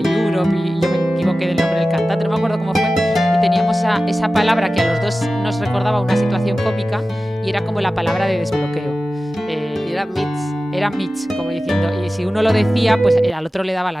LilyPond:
\new Staff \with { instrumentName = "Nylon-string guitar" } { \time 2/4 \key c \mixolydian \tempo 4 = 75 << { <e' g'>4 <g' c''>8 r8 | \key d \minor <cis'' e''>4. <e'' g''>16 <cis'' e''>16 | <d'' f''>4. <bes' d''>8 | <bes' e''>4. <b' d''>8 |
<a' cis''>4. cis''8 | a'4. g'8 | fis'4 r8 ees''8 | d''4. b'8 | } \\ { e8 g8 c'8 g8 | e8 a'8 a8 a'8 | f8 a8 d'8 a8 | bes,8 <bes d'>8 b,8 <gis e'>8 |
a,8 a8 e8 a8 | d4 <a f'>4 | d4 <c' d'>4 | <g, bes d'>4 <gis, b e'>4 | } >> }